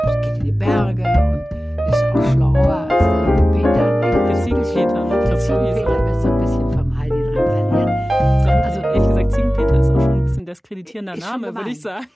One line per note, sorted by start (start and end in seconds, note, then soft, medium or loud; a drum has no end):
0.03 0.40 A#1 medium
0.03 0.30 D5 medium
0.40 0.77 G#1 medium
0.65 0.77 G#3 medium
0.65 0.77 C4 medium
0.65 0.78 D4 medium
0.65 0.78 F4 medium
0.77 1.14 A#1 medium
1.05 1.16 F5 medium
1.14 1.38 D2 loud
1.14 1.74 D5 medium
1.39 muted upright bass stroke soft
1.51 1.88 D#2 medium
1.78 1.90 D#5 medium
1.88 2.25 A#1 medium
1.93 2.06 D5 medium
2.14 2.25 G3 medium
2.14 2.26 A#3 medium
2.14 2.26 D4 medium
2.14 2.26 E4 medium
2.26 2.62 C2 medium
2.55 2.65 C#4 medium
2.55 2.65 C#5 medium
2.63 2.87 E2 medium
2.63 2.89 D#5 medium
2.68 2.90 D#4 medium
2.88 3.36 F4 medium
2.88 3.00 G#4 medium
2.88 3.36 C5 medium
2.88 3.36 F5 loud
2.88 muted upright bass stroke soft
3.00 3.13 F2 medium
3.00 3.23 A3 medium
3.00 3.23 C#4 medium
3.00 3.23 E4 medium
3.00 3.24 G#4 medium
3.13 3.25 D#2 medium
3.25 3.37 C2 medium
3.25 3.58 G#3 medium
3.25 3.58 C4 medium
3.25 3.59 D#4 medium
3.25 3.59 G4 medium
3.38 3.74 D#2 medium
3.63 3.74 G#3 medium
3.63 3.75 C4 medium
3.63 3.77 C#4 medium
3.63 3.75 D4 medium
3.63 3.75 F4 medium
3.63 3.76 C#5 medium
3.75 4.11 A#2 medium
3.79 4.02 D4 medium
3.79 4.01 G#4 medium
3.79 4.01 A#4 medium
3.79 4.01 D5 medium
4.02 4.42 F4 medium
4.02 4.42 A#4 medium
4.02 4.42 D5 medium
4.02 4.42 F5 medium
4.12 4.49 F2 medium
4.12 4.35 G#3 medium
4.12 4.35 C4 medium
4.12 4.36 D4 medium
4.12 4.36 G4 medium
4.50 5.21 D#2 medium
4.50 4.74 D4 soft
4.50 4.75 G4 medium
4.50 4.73 A#4 medium
4.75 5.22 G3 medium
4.75 5.22 A#3 medium
4.75 5.23 D4 medium
4.75 5.23 F4 medium
4.75 5.11 G4 soft
4.75 5.10 C5 medium
5.11 5.50 G4 medium
5.11 5.50 A#4 medium
5.11 5.50 D5 medium
5.24 5.82 A#1 medium
5.49 5.87 G4 medium
5.49 5.97 A#4 medium
5.49 5.84 D#5 medium
5.86 5.98 A#1 medium
5.86 6.24 E4 soft
5.86 6.58 G4 medium
5.86 6.33 B4 medium
5.98 6.69 A1 medium
6.23 6.71 G3 medium
6.23 6.71 B3 medium
6.23 6.71 C#4 medium
6.23 6.72 E4 medium
6.72 7.43 E1 medium
7.10 7.36 A4 medium
7.36 7.71 D#4 medium
7.36 8.07 F4 medium
7.36 7.70 C5 medium
7.46 8.18 G#1 medium
7.71 7.83 F3 medium
7.71 7.83 A#3 medium
7.71 7.83 C4 medium
7.71 7.84 D#4 medium
7.71 7.85 D#5 medium
7.87 8.09 F5 medium
8.10 8.47 C5 medium
8.10 8.80 D#5 medium
8.10 8.44 G5 loud
8.20 8.56 C2 medium
8.48 8.94 C5 medium
8.48 8.86 F5 medium
8.57 8.93 D2 medium
8.83 9.54 A#4 medium
8.83 9.18 D#5 medium
8.94 9.66 G1 medium
8.94 9.17 G3 medium
8.94 9.17 A#3 soft
8.94 9.18 C#4 medium
8.94 9.18 F4 medium
9.33 9.56 C#5 medium
9.58 9.94 C#4 medium
9.58 9.95 E4 medium
9.58 10.28 A#4 medium
9.69 10.28 C2 medium
9.94 10.06 G3 medium
9.94 10.07 A#3 medium
9.94 10.07 C#4 medium
9.94 10.07 E4 medium
10.32 10.39 C3 medium